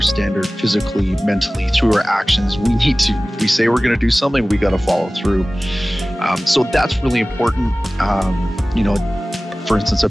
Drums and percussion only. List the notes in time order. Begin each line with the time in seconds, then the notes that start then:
0.07 closed hi-hat
0.43 snare, closed hi-hat
0.80 closed hi-hat
0.99 kick
1.18 closed hi-hat
1.55 kick, closed hi-hat
1.73 kick
1.92 snare, closed hi-hat
2.29 kick, closed hi-hat
2.65 closed hi-hat
3.03 closed hi-hat
3.40 snare, closed hi-hat
3.77 closed hi-hat
3.95 kick
4.14 closed hi-hat
4.50 kick, closed hi-hat
4.69 kick
4.87 snare, closed hi-hat
5.25 kick, closed hi-hat
5.62 closed hi-hat
5.99 closed hi-hat
6.36 snare, closed hi-hat
6.73 closed hi-hat
6.92 kick
7.10 closed hi-hat
7.47 kick, closed hi-hat
7.66 kick
7.84 snare, closed hi-hat
8.22 closed hi-hat
8.58 kick, closed hi-hat
8.96 closed hi-hat
9.33 snare, closed hi-hat
9.52 cross-stick
9.70 closed hi-hat
9.88 kick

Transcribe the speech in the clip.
standard physically, mentally, through our actions. We need to, if we say we're going to do something, we got to follow through. Um, so that's really important. Um, you know, for instance, a